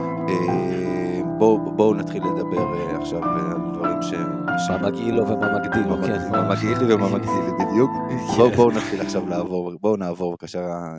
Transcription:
0.00 0.52 A1 medium
0.00 0.52 E3 soft
0.00 0.17 B3 soft
0.00 0.51 C4 medium
0.00 0.17 E4 medium
0.00 0.46 B4 soft
0.00 0.52 E5 medium
0.00 0.49 B5 medium
0.00 0.52 C6 medium
0.00 0.51 E6 loud
0.17 0.47 B3 soft
0.17 0.46 E4 soft
0.48 0.83 C2 soft
0.48 1.84 G4 soft
0.48 1.87 G5 medium
0.85 1.16 D4 soft
0.85 1.16 E4 soft
1.18 1.49 E3 soft
1.18 1.50 D4 soft
1.18 1.50 E4 soft
1.54 1.85 D4 soft
1.54 1.85 E4 soft
1.89 2.20 E3 soft
1.89 2.20 D4 soft
1.89 2.21 E4 soft
2.22 2.54 D4 soft
2.22 2.54 E4 soft
2.22 2.55 B4 soft
2.22 2.57 B5 medium
2.57 2.89 D2 soft
2.57 3.19 C5 soft
2.57 3.22 C6 medium
2.91 3.19 D4 soft
2.91 3.20 E4 soft
3.22 3.51 F3 soft
3.22 3.51 D4 soft
3.22 3.51 E4 soft
3.22 3.82 D5 soft
3.22 3.85 D6 medium
3.54 3.82 D4 soft
3.54 3.83 E4 soft
3.84 4.13 F3 soft
3.84 4.13 D4 soft
3.84 4.13 E4 soft
3.84 4.44 E5 medium
3.84 4.47 E6 medium
4.16 4.45 D4 soft
4.16 4.45 E4 soft
4.48 4.80 F2 medium
4.48 5.40 F5 medium
4.48 5.41 F6 medium
4.80 5.09 C4 soft
4.80 5.09 G4 soft
5.11 5.40 G3 soft
5.11 5.40 C4 soft
5.11 5.40 G4 soft
5.42 5.71 C4 soft
5.42 5.71 G4 soft
5.42 5.72 F5 medium
5.42 5.74 F6 medium
5.72 6.01 G3 soft
5.72 6.01 C4 soft
5.72 6.01 G4 soft
5.72 6.02 G5 medium
5.72 6.04 G6 medium
6.03 6.32 C4 soft
6.03 6.32 G4 soft
6.34 6.65 A1 medium
6.34 7.25 E5 medium
6.34 7.29 E6 medium
6.66 6.95 B3 soft
6.66 6.95 E4 soft
6.97 7.26 A3 soft
6.97 7.26 B3 soft
6.97 7.27 E4 soft
7.27 7.58 B3 soft
7.27 7.58 E4 soft
7.27 7.59 B4 medium
7.27 7.61 B5 medium
7.60 7.91 A3 soft
7.60 7.91 B3 soft
7.60 7.91 E4 soft
7.60 8.26 A4 soft
7.60 8.29 A5 medium
7.95 8.26 B3 soft
7.95 8.26 E4 soft
8.29 8.64 C2 soft
8.29 9.47 G4 soft
8.29 9.47 G5 medium
8.65 8.97 D4 soft
8.65 8.97 E4 soft
9.01 9.32 G3 soft
9.01 9.33 D4 soft
9.01 9.33 E4 soft
9.36 9.47 D4 soft
9.36 9.47 E4 soft

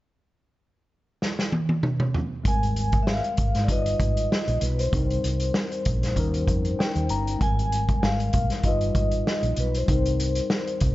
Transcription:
1.22 snare medium
1.39 snare medium
1.52 high tom medium
1.69 high tom medium
1.83 mid tom medium
2.00 mid tom medium
2.14 floor tom medium
2.44 3.20 G#1 medium
2.44 3.66 G3 medium
2.44 3.66 G#3 medium
2.44 3.67 C4 soft
2.44 kick medium
2.44 closed hi-hat medium
2.48 3.68 A#4 medium
2.48 3.04 G#5 medium
2.63 closed hi-hat soft
2.76 closed hi-hat medium
2.92 kick medium
2.92 closed hi-hat soft
3.03 3.08 E5 medium
3.07 3.66 F5 medium
3.07 snare loud
3.24 closed hi-hat soft
3.37 3.52 G#1 medium
3.37 kick medium
3.37 closed hi-hat medium
3.55 3.67 G#2 medium
3.55 snare soft
3.55 closed hi-hat soft
3.64 4.90 G3 medium
3.64 3.70 D5 medium
3.68 3.94 G1 medium
3.68 4.90 D#4 medium
3.68 4.91 F4 medium
3.68 4.92 B4 medium
3.68 4.59 D#5 medium
3.68 kick medium
3.68 closed hi-hat medium
3.86 closed hi-hat medium
3.99 4.25 G#1 medium
3.99 kick medium
3.99 closed hi-hat medium
4.17 closed hi-hat soft
4.32 snare medium
4.48 4.59 A#1 medium
4.48 closed hi-hat soft
4.61 4.87 B1 medium
4.61 4.80 B4 medium
4.61 closed hi-hat medium
4.79 7.06 C5 medium
4.79 closed hi-hat soft
4.91 5.18 C2 medium
4.91 6.14 G3 medium
4.91 6.14 C4 medium
4.91 6.15 D#4 medium
4.91 kick loud
4.91 closed hi-hat medium
4.96 6.16 A#4 medium
5.10 closed hi-hat soft
5.24 5.50 C2 medium
5.24 closed hi-hat medium
5.40 closed hi-hat soft
5.54 snare medium
5.72 closed hi-hat soft
5.85 6.12 A#1 medium
5.85 kick medium
5.85 closed hi-hat medium
6.03 snare soft
6.03 closed hi-hat soft
6.15 6.48 D#2 medium
6.15 7.37 G3 medium
6.15 7.38 C#4 medium
6.15 7.39 D#4 medium
6.15 kick medium
6.15 closed hi-hat medium
6.20 7.40 A#4 medium
6.34 closed hi-hat soft
6.48 6.73 F2 medium
6.48 kick medium
6.48 closed hi-hat medium
6.65 closed hi-hat soft
6.79 7.08 G5 medium
6.79 snare medium
6.95 7.07 D#2 medium
6.95 closed hi-hat soft
7.09 7.35 G1 medium
7.09 7.39 A#5 medium
7.09 closed hi-hat medium
7.27 closed hi-hat soft
7.39 7.92 G#1 medium
7.39 8.63 G3 medium
7.39 8.61 G#3 medium
7.39 8.62 C4 soft
7.39 8.05 G#5 loud
7.39 kick medium
7.39 closed hi-hat medium
7.43 8.63 A#4 medium
7.59 closed hi-hat soft
7.72 closed hi-hat medium
7.89 kick medium
7.89 closed hi-hat soft
8.02 8.28 G#1 medium
8.02 8.67 F5 medium
8.02 snare loud
8.20 closed hi-hat soft
8.33 8.48 A#1 medium
8.33 kick medium
8.33 closed hi-hat medium
8.50 snare soft
8.50 closed hi-hat soft
8.63 8.94 G1 medium
8.63 9.85 G3 medium
8.63 9.86 D#4 medium
8.63 9.87 F4 medium
8.63 9.61 D#5 medium
8.63 kick medium
8.63 closed hi-hat medium
8.69 9.88 B4 medium
8.81 closed hi-hat soft
8.95 9.20 G#1 medium
8.95 kick medium
8.95 closed hi-hat medium
9.11 closed hi-hat soft
9.27 snare medium
9.43 9.55 A#1 medium
9.43 closed hi-hat soft
9.56 9.83 B1 medium
9.56 9.76 B4 medium
9.56 closed hi-hat medium
9.74 10.95 C5 medium
9.74 closed hi-hat soft
9.86 10.39 C2 medium
9.86 10.95 G3 medium
9.86 10.95 C4 medium
9.86 10.95 D#4 medium
9.86 kick loud
9.86 closed hi-hat medium
9.91 10.95 A#4 medium
10.06 closed hi-hat soft
10.20 closed hi-hat medium
10.35 closed hi-hat soft
10.50 snare loud
10.67 closed hi-hat soft
10.80 10.95 C2 medium
10.80 kick medium
10.80 closed hi-hat medium

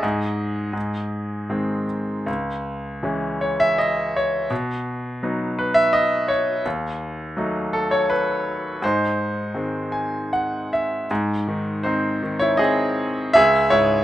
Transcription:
0.00 0.72 G#2 medium
0.00 1.87 G#4 medium
0.00 1.85 D#5 medium
0.73 2.23 G#2 soft
1.50 2.25 D#3 soft
1.50 2.25 G#3 soft
1.50 2.25 C4 soft
2.26 4.46 C#2 soft
3.03 4.47 E3 soft
3.03 4.47 G#3 soft
3.03 4.47 C#4 soft
3.41 3.58 C#5 medium
3.60 3.77 E5 medium
3.78 4.16 D#5 medium
4.16 4.50 C#5 medium
4.50 6.61 B2 medium
5.23 6.61 F#3 soft
5.23 6.62 B3 soft
5.23 6.62 D#4 soft
5.59 5.77 B4 medium
5.74 5.92 E5 medium
5.93 6.30 D#5 medium
6.28 6.62 C#5 medium
6.66 8.79 D#2 medium
7.37 8.79 F#3 soft
7.37 8.79 A3 soft
7.37 8.79 D#4 soft
7.73 7.90 A4 medium
7.91 8.10 C#5 medium
8.10 8.85 B4 medium
8.82 11.06 G#2 soft
8.82 10.30 D#4 soft
8.82 10.30 C5 medium
9.54 11.06 D#3 soft
9.54 11.05 G#3 soft
9.54 11.05 C4 soft
9.92 10.29 G#5 soft
10.33 10.70 F#5 soft
10.73 11.08 E5 soft
11.11 13.31 G#2 medium
11.48 12.21 D#3 soft
11.83 12.59 C4 soft
11.83 12.37 D#4 soft
11.83 12.37 C5 medium
12.23 13.31 D#3 soft
12.39 12.59 E4 medium
12.39 12.60 C#5 medium
12.57 13.33 C4 soft
12.57 13.30 G#4 medium
12.57 13.35 D#5 medium
13.33 14.03 C#2 medium
13.33 13.69 G#4 medium
13.33 13.68 E5 medium
13.70 14.03 G#2 soft
13.70 14.03 E4 soft
13.70 14.03 C#5 medium

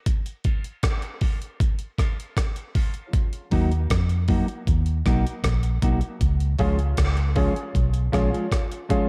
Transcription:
0.06 kick loud
0.06 closed hi-hat medium
0.26 closed hi-hat medium
0.44 0.62 F3 medium
0.44 0.63 G#3 medium
0.44 0.63 C#4 medium
0.44 0.63 F4 loud
0.44 kick medium
0.44 closed hi-hat medium
0.64 closed hi-hat medium
0.83 kick loud
0.83 cross-stick loud
0.83 closed hi-hat loud
1.02 closed hi-hat medium
1.21 1.39 F3 medium
1.21 1.39 G#3 medium
1.21 1.40 C#4 medium
1.21 1.40 F4 medium
1.21 kick loud
1.21 open hi-hat medium
1.42 muted clean electric guitar stroke soft
1.42 closed hi-hat soft
1.60 kick loud
1.60 closed hi-hat medium
1.79 closed hi-hat medium
1.98 2.16 F3 medium
1.98 2.16 G#3 medium
1.98 2.16 C#4 medium
1.98 2.17 F4 medium
1.98 kick loud
1.98 cross-stick medium
1.98 closed hi-hat medium
2.20 closed hi-hat medium
2.37 kick loud
2.37 cross-stick loud
2.37 closed hi-hat medium
2.56 closed hi-hat medium
2.74 2.93 F3 medium
2.74 2.93 G#3 medium
2.74 2.93 C#4 medium
2.74 2.94 F4 medium
2.74 kick loud
2.74 open hi-hat medium
2.94 closed hi-hat medium
3.13 kick loud
3.13 closed hi-hat medium
3.33 closed hi-hat medium
3.51 3.86 D#2 medium
3.51 3.69 F#3 medium
3.51 3.70 A#3 medium
3.51 3.70 D#4 loud
3.51 3.71 F#4 medium
3.51 kick medium
3.51 open hi-hat medium
3.72 closed hi-hat medium
3.90 4.41 F2 loud
3.90 kick loud
3.90 cross-stick loud
3.90 closed hi-hat loud
4.09 closed hi-hat soft
4.28 4.46 F#3 medium
4.28 4.47 A#3 medium
4.28 4.47 D#4 medium
4.28 4.47 F#4 medium
4.28 kick loud
4.28 open hi-hat medium
4.48 muted clean electric guitar stroke soft
4.48 closed hi-hat soft
4.67 5.01 D#2 loud
4.67 kick loud
4.67 closed hi-hat medium
4.86 closed hi-hat medium
5.06 5.23 B1 medium
5.06 5.23 F#3 medium
5.06 5.24 A#3 medium
5.06 5.24 D#4 medium
5.06 5.24 F#4 medium
5.06 kick loud
5.06 cross-stick medium
5.06 closed hi-hat medium
5.27 closed hi-hat medium
5.44 5.78 A#1 medium
5.44 kick medium
5.44 cross-stick loud
5.44 closed hi-hat medium
5.63 closed hi-hat medium
5.82 6.00 B1 medium
5.82 6.00 F#3 medium
5.82 6.01 A#3 medium
5.82 6.01 D#4 medium
5.82 6.01 F#4 medium
5.82 kick loud
5.82 closed hi-hat medium
6.01 muted clean electric guitar stroke soft
6.01 closed hi-hat soft
6.21 6.55 C#2 loud
6.21 kick loud
6.21 closed hi-hat medium
6.40 closed hi-hat medium
6.58 6.93 C#2 medium
6.58 6.77 F3 medium
6.58 6.77 G#3 medium
6.58 6.73 C#4 medium
6.58 6.78 C#4 loud
6.58 6.74 F4 medium
6.58 6.78 F4 loud
6.58 6.74 G#4 medium
6.58 kick medium
6.58 open hi-hat medium
6.79 closed hi-hat medium
6.97 7.49 C#2 medium
6.97 kick loud
6.97 cross-stick loud
6.97 closed hi-hat loud
7.17 closed hi-hat medium
7.35 7.54 F3 medium
7.35 7.54 G#3 medium
7.35 7.50 C#4 medium
7.35 7.54 C#4 medium
7.35 7.51 F4 medium
7.35 7.54 F4 medium
7.35 7.51 G#4 loud
7.35 kick loud
7.35 open hi-hat medium
7.55 muted clean electric guitar stroke soft
7.55 closed hi-hat soft
7.75 8.09 B1 medium
7.75 kick loud
7.75 closed hi-hat medium
7.94 closed hi-hat medium
8.12 8.31 A#1 medium
8.12 8.30 F3 medium
8.12 8.31 G#3 medium
8.12 8.27 C#4 medium
8.12 8.31 C#4 medium
8.12 8.28 F4 medium
8.12 8.31 F4 loud
8.12 8.28 G#4 loud
8.12 kick loud
8.12 cross-stick medium
8.12 closed hi-hat medium
8.32 8.47 F3 soft
8.32 8.47 G#3 medium
8.32 8.46 C#4 medium
8.32 8.46 F4 medium
8.32 closed hi-hat soft
8.52 kick loud
8.52 cross-stick loud
8.52 closed hi-hat medium
8.72 closed hi-hat medium
8.89 9.07 F3 medium
8.89 9.08 G#3 medium
8.89 9.04 C#4 medium
8.89 9.08 C#4 medium
8.89 9.04 F4 medium
8.89 9.08 F4 medium
8.89 9.05 G#4 loud
8.89 kick loud
8.89 closed hi-hat medium

